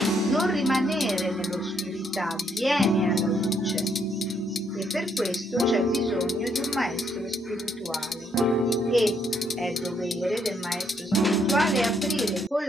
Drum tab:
CC |x---------------|----------------|----------------|----------------|
HH |----------------|----------------|----------------|----------------|
TB |x---x--xx-xxxx--|xx--x--xx-xxxx--|x---x--xx-xxxx--|xx--x--xx-xxxx--|
SD |----------------|----------------|----------------|----------------|

CC |----------------|----------------|----------------|----------------|
HH |----------------|----------------|----------------|----------------|
TB |x---x--xx-xxxx--|xx--x--xx-xxxx--|x---x--xx-xxxx--|xx--x--xx-xxxxx-|
SD |----------------|----------------|----------------|----------------|

CC |----------------|
HH |x-x-x-x-xxx-xxx-|
TB |x---x--xx-xxxx--|
SD |-o---o-o--------|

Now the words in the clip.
non rimanere nell'oscurità, vieni alla luce. E per questo c'è bisogno di un maestro spirituale e è dovere del maestro spirituale aprire con